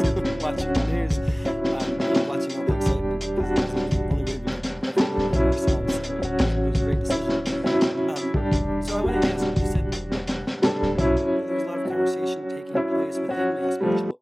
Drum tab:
HH |x-xxx-x-x-x-x-x-|x-x-x-x-x-x-x-xx|x-xxx-x-x-x-x-x-|x-x-x-x-x-x-x-xx|
SD |-o--o----oooo---|----oo---ooooo--|-o--o----oooo---|----oo---ooooo--|
BD |o-----oo-------o|o-----oo------o-|o-----oo-------o|o-----oo------o-|

HH |----------------|
SD |----------------|
BD |----------------|